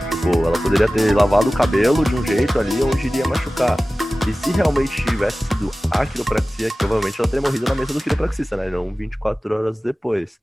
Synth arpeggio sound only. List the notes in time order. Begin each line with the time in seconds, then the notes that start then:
0.12 E4
0.23 E4
0.33 E4
0.55 F4
0.66 F4
0.77 E4
0.98 D4
1.09 D4
1.20 F5
1.41 E4
1.52 E4
1.63 E4
1.84 E5
1.95 E4
2.06 E4
2.28 E4
2.38 B4
2.49 F5
2.71 E4
2.82 E4
2.92 E4
3.14 E5
3.25 E4
3.36 E4
3.57 E4
3.68 B4
3.79 F5
4.00 E4
4.11 E4
4.22 E4
4.43 E5
4.54 E4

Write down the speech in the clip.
Tipo, ela poderia ter lavado o cabelo de um jeito ali onde iria machucar. E se realmente tivesse sido a quiropraxia, provavelmente ela teria morrido na mesa do quiropraxista, né? Não 24 horas depois.